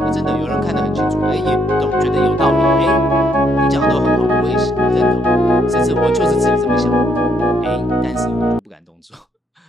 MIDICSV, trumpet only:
0, 0, Header, 1, 2, 480
1, 0, Start_track
1, 0, Tempo, 476569
1, 979, Time_signature, 3, 2, 24, 8
1, 6729, Tempo, 497100
1, 8573, End_track
2, 0, Start_track
2, 0, Title_t, "Trumpet"
2, 0, Program_c, 0, 56
2, 12, Note_on_c, 0, 78, 46
2, 121, Note_off_c, 0, 78, 0
2, 249, Note_on_c, 0, 78, 44
2, 360, Note_off_c, 0, 78, 0
2, 498, Note_on_c, 0, 78, 49
2, 607, Note_off_c, 0, 78, 0
2, 738, Note_on_c, 0, 78, 52
2, 846, Note_off_c, 0, 78, 0
2, 985, Note_on_c, 0, 78, 52
2, 1092, Note_off_c, 0, 78, 0
2, 1224, Note_on_c, 0, 78, 45
2, 1332, Note_off_c, 0, 78, 0
2, 1463, Note_on_c, 0, 78, 51
2, 1570, Note_off_c, 0, 78, 0
2, 1705, Note_on_c, 0, 78, 51
2, 1811, Note_off_c, 0, 78, 0
2, 1934, Note_on_c, 0, 78, 54
2, 2043, Note_off_c, 0, 78, 0
2, 2177, Note_on_c, 0, 78, 55
2, 2285, Note_off_c, 0, 78, 0
2, 2408, Note_on_c, 0, 80, 56
2, 2517, Note_off_c, 0, 80, 0
2, 2643, Note_on_c, 0, 80, 50
2, 2753, Note_off_c, 0, 80, 0
2, 2882, Note_on_c, 0, 80, 59
2, 2992, Note_off_c, 0, 80, 0
2, 3123, Note_on_c, 0, 80, 54
2, 3231, Note_off_c, 0, 80, 0
2, 3353, Note_on_c, 0, 80, 56
2, 3463, Note_off_c, 0, 80, 0
2, 3597, Note_on_c, 0, 80, 59
2, 3707, Note_off_c, 0, 80, 0
2, 3840, Note_on_c, 0, 80, 61
2, 3949, Note_off_c, 0, 80, 0
2, 4080, Note_on_c, 0, 80, 57
2, 4189, Note_off_c, 0, 80, 0
2, 4323, Note_on_c, 0, 80, 60
2, 4431, Note_off_c, 0, 80, 0
2, 4561, Note_on_c, 0, 80, 57
2, 4670, Note_off_c, 0, 80, 0
2, 4807, Note_on_c, 0, 80, 59
2, 4915, Note_off_c, 0, 80, 0
2, 5044, Note_on_c, 0, 80, 59
2, 5154, Note_off_c, 0, 80, 0
2, 5281, Note_on_c, 0, 80, 57
2, 5391, Note_off_c, 0, 80, 0
2, 5525, Note_on_c, 0, 80, 52
2, 5633, Note_off_c, 0, 80, 0
2, 5765, Note_on_c, 0, 80, 56
2, 5873, Note_off_c, 0, 80, 0
2, 6000, Note_on_c, 0, 80, 55
2, 6109, Note_off_c, 0, 80, 0
2, 6235, Note_on_c, 0, 80, 52
2, 6346, Note_off_c, 0, 80, 0
2, 6484, Note_on_c, 0, 80, 56
2, 6593, Note_off_c, 0, 80, 0
2, 6732, Note_on_c, 0, 80, 59
2, 6836, Note_off_c, 0, 80, 0
2, 6959, Note_on_c, 0, 80, 50
2, 7064, Note_off_c, 0, 80, 0
2, 7194, Note_on_c, 0, 80, 52
2, 7299, Note_off_c, 0, 80, 0
2, 7423, Note_on_c, 0, 80, 49
2, 7531, Note_off_c, 0, 80, 0
2, 7659, Note_on_c, 0, 78, 48
2, 7769, Note_off_c, 0, 78, 0
2, 7908, Note_on_c, 0, 78, 48
2, 8018, Note_off_c, 0, 78, 0
2, 8144, Note_on_c, 0, 78, 50
2, 8258, Note_off_c, 0, 78, 0
2, 8395, Note_on_c, 0, 78, 46
2, 8509, Note_off_c, 0, 78, 0
2, 8573, End_track
0, 0, End_of_file